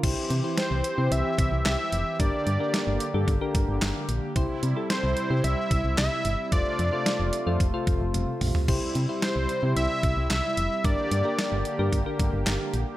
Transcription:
0.03 fm bass C2, analog synth pad E3 C4 G4, synth keys E4 G4 C5, kick, closed hi-hat, crash
0.30 fm bass C3, closed hi-hat
0.44 synth keys E4 G4 C5
0.57 analog synth lead C5, snare, closed hi-hat
0.71 fm bass C2
0.84 closed hi-hat
0.98 fm bass C3, synth keys E4 G4 C5
1.11 fm bass C2, analog synth lead E5, closed hi-hat
1.38 fm bass C2, kick, closed hi-hat
1.52 fm bass C2
1.66 fm bass C2, analog synth lead E5, snare, clap, closed hi-hat
1.92 fm bass F1, closed hi-hat
2.20 fm bass G1, analog synth pad D3 A#3, synth keys D4 G4 A#4, analog synth lead D5, kick, closed hi-hat
2.47 fm bass G2, closed hi-hat
2.60 synth keys D4 G4 A#4
2.74 snare, closed hi-hat
2.87 fm bass G1
3.00 closed hi-hat
3.14 fm bass G2, synth keys D4 G4 A4
3.28 fm bass G1, kick, closed hi-hat
3.41 synth keys D4 G4 A#4
3.55 fm bass G1, kick, closed hi-hat
3.68 fm bass G1
3.82 fm bass G1, snare, clap, closed hi-hat
4.09 fm bass A#1, closed hi-hat
4.36 fm bass C2, analog synth pad C3 G3 E4, synth keys E4 G4 C5, kick, closed hi-hat
4.63 fm bass C3, closed hi-hat
4.76 synth keys E4 G4 A4
4.90 analog synth lead C5, snare, closed hi-hat
5.03 fm bass C2
5.17 closed hi-hat
5.30 fm bass C3, synth keys E4 G4 C5
5.44 fm bass C2, analog synth lead E5, closed hi-hat
5.71 fm bass C2, kick, closed hi-hat
5.85 fm bass C2
5.98 fm bass C2, analog synth lead E5, snare, clap, closed hi-hat
6.25 fm bass G1, closed hi-hat
6.52 fm bass F1, analog synth pad A3 F4, synth keys F4 A4 C5, analog synth lead D5, kick, closed hi-hat
6.79 fm bass F2, closed hi-hat
6.93 synth keys F4 A4 C5
7.06 snare, closed hi-hat
7.20 fm bass F1
7.33 closed hi-hat
7.47 fm bass F2, synth keys F4 A4 C5
7.60 fm bass F1, kick, closed hi-hat
7.74 synth keys F4 A4 C5
7.87 fm bass F1, kick, closed hi-hat
8.01 fm bass F1
8.14 fm bass F1, closed hi-hat, high tom
8.41 fm bass A#1, mid tom, open hi-hat
8.55 floor tom
8.68 fm bass C2, analog synth pad G3 E4, synth keys E4 G4 C5, kick, crash
8.95 fm bass C3, closed hi-hat
9.09 synth keys E4 G4 C5
9.22 analog synth lead C5, snare, closed hi-hat
9.36 fm bass C2
9.49 closed hi-hat
9.63 fm bass C3, synth keys E4 G4 C5
9.76 fm bass C2, analog synth lead E5, closed hi-hat
10.03 fm bass C2, kick, closed hi-hat
10.17 fm bass C2
10.30 fm bass C2, analog synth lead E5, snare, clap, closed hi-hat
10.57 fm bass F1, closed hi-hat
10.84 fm bass G1, analog synth pad D3 A#3 G4, synth keys D4 G4 A#4, analog synth lead D5, kick, closed hi-hat
11.11 fm bass G2, closed hi-hat
11.25 synth keys D4 G4 A#4
11.39 snare, closed hi-hat
11.52 fm bass G1
11.65 closed hi-hat
11.79 fm bass G2, synth keys D4 G4 A#4
11.92 fm bass G1, kick, closed hi-hat
12.06 synth keys D4 G4 A#4
12.20 fm bass G1, kick, closed hi-hat
12.33 fm bass G1
12.47 fm bass G1, snare, clap, closed hi-hat
12.74 fm bass A#1, closed hi-hat

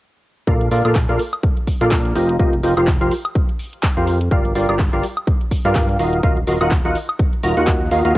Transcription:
0.47 analog synth bass A#1, synth stab A#3 F4 A4 A#4 D5 F5, kick, closed hi-hat
0.61 closed hi-hat
0.71 analog synth bass A#1, synth stab A#3 F4 A4 A#4 D5 F5, open hi-hat
0.85 analog synth bass A#1, synth stab A#3 F4 A4 A#4 D5 F5, closed hi-hat, high woodblock
0.95 kick, clap, closed hi-hat
1.09 analog synth bass A#1, synth stab A#3 F4 A4 A#4 D5 F5, closed hi-hat
1.19 open hi-hat
1.33 closed hi-hat, high woodblock
1.43 kick, closed hi-hat
1.57 closed hi-hat
1.67 kick, open hi-hat
1.81 analog synth bass A#1, synth stab A#3 F4 A4 A#4 D5 F5, closed hi-hat
1.91 kick, clap, closed hi-hat
2.05 closed hi-hat
2.15 analog synth bass F1, synth stab F3 F4 G4 A#4 C5 D#5, open hi-hat
2.29 closed hi-hat
2.39 analog synth bass F1, synth stab F3 F4 G4 A#4 C5 D#5, kick, closed hi-hat
2.53 closed hi-hat
2.63 analog synth bass F1, synth stab F3 F4 G4 A#4 C5 D#5, open hi-hat
2.77 analog synth bass F1, synth stab F3 F4 G4 A#4 C5 F5, closed hi-hat, high woodblock
2.87 kick, clap, closed hi-hat
3.01 analog synth bass F1, synth stab F3 F4 G4 A#4 C5 F5, closed hi-hat
3.11 open hi-hat
3.25 closed hi-hat, high woodblock
3.35 kick, closed hi-hat
3.49 closed hi-hat
3.59 open hi-hat
3.73 closed hi-hat
3.83 kick, clap, closed hi-hat
3.97 analog synth bass F2, synth stab F3 F4 G4 A#4 C5 F5, closed hi-hat
4.07 open hi-hat
4.21 closed hi-hat
4.31 analog synth bass G1, synth stab G3 F4 G4 A#4 D5 F5, kick, closed hi-hat
4.45 closed hi-hat
4.55 analog synth bass G1, synth stab G3 F4 G4 A#4 D5 F5, open hi-hat
4.69 analog synth bass G1, synth stab G3 F4 G4 A#4 D5 F5, closed hi-hat, high woodblock
4.79 kick, clap, closed hi-hat
4.93 analog synth bass G1, synth stab G3 F4 G4 A#4 D5 F5, closed hi-hat
5.03 open hi-hat
5.17 closed hi-hat, high woodblock
5.27 kick, closed hi-hat
5.41 closed hi-hat
5.51 kick, open hi-hat
5.65 analog synth bass G2, synth stab G3 F4 G4 A#4 D5 F5, closed hi-hat
5.75 kick, clap, closed hi-hat
5.89 closed hi-hat
5.99 analog synth bass D#1, synth stab D#3 F4 F#4 A#4 D#5 F5, open hi-hat
6.13 closed hi-hat
6.23 analog synth bass D#1, synth stab D#3 F4 F#4 A#4 D#5 F5, kick, closed hi-hat
6.37 closed hi-hat
6.47 analog synth bass D#1, synth stab D#3 F4 F#4 A#4 D#5 F5, open hi-hat
6.61 analog synth bass D#1, synth stab D#3 F4 F#4 A#4 D#5 F#5, closed hi-hat, high woodblock
6.71 kick, clap, closed hi-hat
6.85 analog synth bass D#1, synth stab D#3 F4 F#4 A#4 D#5 F#5, closed hi-hat
6.95 open hi-hat
7.09 closed hi-hat, high woodblock
7.19 kick, closed hi-hat
7.33 closed hi-hat
7.43 analog synth bass D#1, synth stab D#3 F4 F#4 A#4 D#5 A#5, open hi-hat
7.57 analog synth bass D#2, synth stab D#3 F4 F#4 A#4 D#5 F#5, closed hi-hat
7.67 kick, clap, closed hi-hat
7.81 closed hi-hat
7.91 analog synth bass D#2, synth stab A#3 F4 F#4 A#4 D#5 F5, open hi-hat
8.05 analog synth bass D#2, synth stab A#3 F4 F#4 A#4 D#5 F5, closed hi-hat

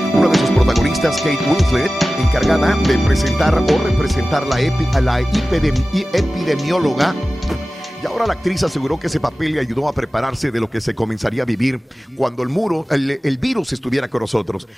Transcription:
Already playing: felt piano G3 B3 D4 F#4, violin section G3 E5 D6
0.14 felt piano G3 B3 D4 E4
0.34 snare, closed hi-hat
0.56 kick
0.76 upright bass E2, closed hi-hat
1.18 closed hi-hat
1.40 snare
1.59 upright bass E2, kick, closed hi-hat
2.01 snare, closed hi-hat
2.23 kick
2.42 upright bass D2, felt piano G3 B3 D4 G4, closed hi-hat
2.84 felt piano G3 B3 D4 E4, violin section D5, snare, closed hi-hat
3.07 kick
3.26 closed hi-hat
3.46 felt piano G3 B3, kick
3.50 felt piano D4 F#4
3.68 snare, closed hi-hat
3.90 kick
4.10 upright bass E2, closed hi-hat
4.52 upright bass B1, closed hi-hat
4.93 kick, closed hi-hat
5.34 snare, closed hi-hat
5.57 upright bass E1
5.76 kick, closed hi-hat
6.17 felt piano F#3 A3 C4 E4, violin section F#4 C6, kick, closed hi-hat
6.41 snare
6.59 closed hi-hat
6.81 felt piano F#3 A3 C4 D4
7.01 snare, closed hi-hat
7.23 kick
7.42 upright bass D2, closed hi-hat
7.84 closed hi-hat
8.07 snare
8.25 upright bass D2, kick, closed hi-hat
8.67 snare, closed hi-hat
8.90 kick
9.08 upright bass C2, felt piano F#3 A3 C4 F#4, closed hi-hat
9.32 snare
9.50 felt piano F#3 A3 C4 D4, kick, closed hi-hat
9.73 snare
9.92 closed hi-hat
10.13 felt piano F#3 A3, kick
10.17 felt piano C4 E4
10.34 snare, closed hi-hat
10.56 kick
10.76 upright bass D2, closed hi-hat
11.17 upright bass A1, closed hi-hat
11.59 kick, closed hi-hat
12.01 upright bass D2, snare, closed hi-hat
12.42 upright bass A1, kick, closed hi-hat
12.65 upright bass D2

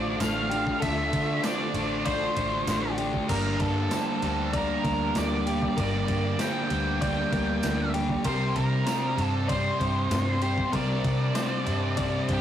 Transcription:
Already playing: fingered electric bass A1, distorted electric guitar D3 A3 D4, overdriven electric guitar D3 A3 D4 F4, string machine F4 A4 D5 C6, clean electric guitar A4 C5, lead electric guitar D5
0.20 fingered electric bass A1, distorted electric guitar D3 A3 D4, lead electric guitar F5, snare, ride, tambourine
0.49 distorted electric guitar D4, clean electric guitar G4, ride
0.54 distorted electric guitar A3
0.67 kick
0.80 fingered electric bass D2, distorted electric guitar D3 A3, overdriven electric guitar D3 A3, clean electric guitar A4, lead electric guitar E5, kick, ride
0.84 distorted electric guitar D4, overdriven electric guitar D4 F4
1.13 fingered electric bass D3, distorted electric guitar A3 D4, kick, ride
1.43 distorted electric guitar D3 A3 D4, clean electric guitar C5, lead electric guitar D5, snare, ride, tambourine
1.74 fingered electric bass A1, distorted electric guitar A3 D4, overdriven electric guitar A3 D4 F4, ride
1.78 overdriven electric guitar D3
2.05 distorted electric guitar D3 A3 D4, lead electric guitar C5, clean electric guitar D5, kick, ride
2.36 fingered electric bass A1, distorted electric guitar A3 D4, clean electric guitar C5, kick, ride
2.67 fingered electric bass A1, distorted electric guitar D3 A3 D4, snare, ride, tambourine
2.98 distorted electric guitar A3 D4, clean electric guitar G4, ride
3.14 kick
3.28 fingered electric bass G1, overdriven electric guitar G2 D3 G3 A#3 D4, distorted electric guitar G2 D3, clean electric guitar A#3, string machine A#3 G5 D6, lead electric guitar A#4, kick, crash
3.32 distorted electric guitar G3, overdriven electric guitar G4
3.45 snare
3.60 fingered electric bass G2, distorted electric guitar D3 G3, lead electric guitar A4, kick, ride
3.91 distorted electric guitar G2 D3 G3, clean electric guitar C5, snare, ride, tambourine
4.22 fingered electric bass D2, overdriven electric guitar D3 G3 A#3 D4 G4, distorted electric guitar D3 G3, ride
4.26 overdriven electric guitar G2
4.53 distorted electric guitar G2 D3 G3, lead electric guitar A#4, clean electric guitar D5, kick, ride
4.84 fingered electric bass D2, distorted electric guitar D3 G3, clean electric guitar A#4, kick, snare, ride
5.15 fingered electric bass D2, distorted electric guitar G2 D3 G3, lead electric guitar D5, snare, ride, tambourine
5.46 distorted electric guitar D3 G3, clean electric guitar G4, ride
5.62 kick
5.76 fingered electric bass G1, overdriven electric guitar G2 D3 G3 A#3 D4, distorted electric guitar G2 D3, clean electric guitar A#4, lead electric guitar D5, kick, ride
5.80 distorted electric guitar G3, overdriven electric guitar G4
5.94 snare
6.08 fingered electric bass G2, distorted electric guitar D3 G3, kick, ride
6.39 distorted electric guitar G2 D3 G3, clean electric guitar C5, lead electric guitar G5, snare, ride, tambourine
6.70 fingered electric bass D2, overdriven electric guitar G2 D3 G3 A#3 D4 G4, distorted electric guitar D3 G3, ride
7.01 distorted electric guitar G2 D3 G3, clean electric guitar D5, lead electric guitar G5, kick, ride
7.32 fingered electric bass D2, distorted electric guitar D3 G3, clean electric guitar A#4, kick, ride
7.63 fingered electric bass D2, distorted electric guitar G2 D3 G3, snare, ride, tambourine
7.94 distorted electric guitar D3 G3, clean electric guitar G4, ride
8.09 kick
8.24 fingered electric bass C2, overdriven electric guitar C3 G3 C4 D4 G4, distorted electric guitar C3 G3 C4, clean electric guitar A#4, lead electric guitar C5, string machine C5 D5, kick, ride
8.56 fingered electric bass C3, distorted electric guitar G3 C4, lead electric guitar A#4, kick, ride
8.86 distorted electric guitar C3 G3 C4, clean electric guitar C5, snare, ride, tambourine
9.16 fingered electric bass G2, overdriven electric guitar C3 G3 C4 D4 G4, distorted electric guitar C4, ride
9.22 distorted electric guitar G3, lead electric guitar A4
9.48 distorted electric guitar C3 G3, lead electric guitar C5, clean electric guitar D5, kick, ride
9.53 distorted electric guitar C4
9.79 fingered electric bass G2, distorted electric guitar C4, clean electric guitar C5, kick, ride
9.84 distorted electric guitar G3
10.10 fingered electric bass G2, distorted electric guitar C3 G3 C4, snare, ride, tambourine
10.42 distorted electric guitar G3 C4, clean electric guitar G4, lead electric guitar C5, ride
10.58 kick
10.72 fingered electric bass C2, overdriven electric guitar C3 G3 C4 D4 G4, distorted electric guitar C3 G3 C4, clean electric guitar A#4, lead electric guitar D5, string machine A5, kick, ride
10.89 snare
11.04 fingered electric bass C3, distorted electric guitar G3 C4, kick, ride
11.35 distorted electric guitar C3 G3 C4, clean electric guitar C5, snare, ride, tambourine
11.64 fingered electric bass G2, overdriven electric guitar G3 C4 D4 G4, distorted electric guitar G3 C4, ride
11.69 overdriven electric guitar C3
11.97 distorted electric guitar C3 G3 C4, clean electric guitar D5, kick, ride
12.28 fingered electric bass G2, distorted electric guitar G3 C4, clean electric guitar C5, kick, snare, ride
12.33 lead electric guitar G4

